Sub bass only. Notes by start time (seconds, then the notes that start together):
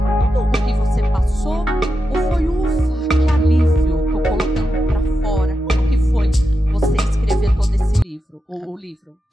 Already playing: G#1
1.18 D#1
3.11 C#2
3.44 D#2
3.76 D#1
5.69 A#1
6.34 G#1
7.95 G#2